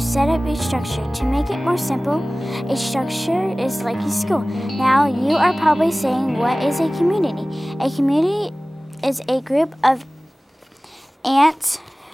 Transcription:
Already playing: analog synth bass A#1, clean electric guitar A#2 D4 G#4
0.00 clean electric guitar A#3
0.29 clean electric guitar D4
0.59 analog synth bass F2, clean electric guitar G#4
0.89 analog synth bass D2, clean electric guitar A#3
1.20 analog synth bass A#1, clean electric guitar G#4
1.51 clean electric guitar C3 D#4
1.81 clean electric guitar G3
2.11 clean electric guitar A#3
2.41 clean electric guitar G3
2.72 clean electric guitar A#3
3.02 clean electric guitar D#4
3.33 clean electric guitar G3
3.63 clean electric guitar D#4
3.93 clean electric guitar G#2 D#4
4.23 clean electric guitar G3
4.54 clean electric guitar A#3
4.69 clean electric guitar C4
4.84 clean electric guitar G3
5.14 clean electric guitar A#3
5.30 clean electric guitar C4
5.45 clean electric guitar D#4
5.75 clean electric guitar G3
6.04 clean electric guitar D#4
6.29 clean electric guitar D#3
6.35 clean electric guitar G3
6.40 clean electric guitar C4
6.45 clean electric guitar G4
6.50 clean electric guitar A#4

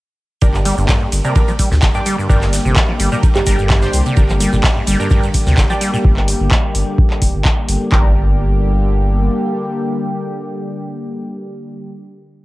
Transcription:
0.41 sub bass G1, analog synth pad D3 G3 A#3 G4, synth stab D4 G4 A#4, kick, ride, shaker
0.54 acid bass G2, clap, shaker
0.65 acid bass G3, open hi-hat, ride, shaker
0.77 sub bass G1, acid bass G2, shaker
0.89 acid bass G2, kick, snare, clap, ride, shaker
1.01 acid bass G2
1.12 sub bass G1, open hi-hat, ride, shaker
1.24 acid bass C3, synth stab D4 G4 A#4, shaker
1.35 acid bass D3, synth stab D4 G4 A#4, kick, ride, shaker
1.48 acid bass F3, ride, shaker
1.59 acid bass G3, kick, open hi-hat, ride, shaker
1.71 sub bass D2, acid bass A#2, snare, shaker
1.82 sub bass G1, kick, snare, clap, ride, shaker
1.94 acid bass G2, synth stab D4 G4 D5, shaker
2.06 acid bass G3, open hi-hat, ride, shaker
2.18 acid bass G2, shaker
2.29 sub bass G1, acid bass G2, synth stab D4 G4 A#4, kick, ride, shaker
2.42 acid bass G2, snare, clap, shaker
2.53 snare, open hi-hat, ride, shaker
2.65 sub bass G1, acid bass C3, shaker
2.76 kick, snare, clap, ride, shaker
2.89 acid bass F3
2.99 sub bass G1, acid bass G3, open hi-hat, ride, shaker
3.12 acid bass A#2, synth stab D4 G4 A#4, shaker
3.23 kick, ride, shaker
3.35 acid bass G2, kalimba G4, clap, shaker
3.46 sub bass G1, acid bass G3, synth stab D4 G4 A#4, kick, open hi-hat, ride, shaker
3.58 acid bass G2, shaker
3.70 acid bass G2, kick, snare, clap, ride, shaker
3.82 acid bass G2, synth stab D4 G4 C5, snare, shaker
3.93 sub bass C2, open hi-hat, ride, shaker
4.06 acid bass C3, ride, shaker
4.17 sub bass G1, acid bass D3, synth stab D4 G4 A#4, kick, ride, shaker
4.29 acid bass F3, clap, shaker
4.40 acid bass G3, open hi-hat, ride, shaker
4.53 sub bass G1, acid bass A#2, shaker
4.64 kick, snare, clap, ride, shaker
4.76 acid bass G2
4.87 sub bass G1, acid bass G3, open hi-hat, ride, shaker
5.00 acid bass G2, synth stab D4 G4 A#4, shaker
5.10 acid bass G2, synth stab D4 G4 A#4, kick, ride, shaker
5.23 acid bass G2, ride, shaker
5.34 kick, open hi-hat, ride, shaker
5.46 sub bass D2, acid bass C3, snare, shaker
5.57 sub bass G1, acid bass D3, kick, snare, clap, ride, shaker
5.70 acid bass F3, synth stab D4 G4 D5, shaker
5.81 acid bass G3, open hi-hat, ride, shaker
5.93 acid bass A#2, shaker
6.05 sub bass G1, kick
6.17 clap
6.28 open hi-hat
6.40 sub bass G1
6.51 kick, clap
6.75 sub bass G1, open hi-hat
6.98 kick
7.10 clap
7.22 sub bass F1, kick, open hi-hat
7.34 sub bass G1
7.45 kick, clap
7.69 sub bass G1, open hi-hat
7.92 sub bass G1, acid bass G2, analog synth pad D3 G3 A#3 G4, synth stab D4 G4 A#4, kick, clap

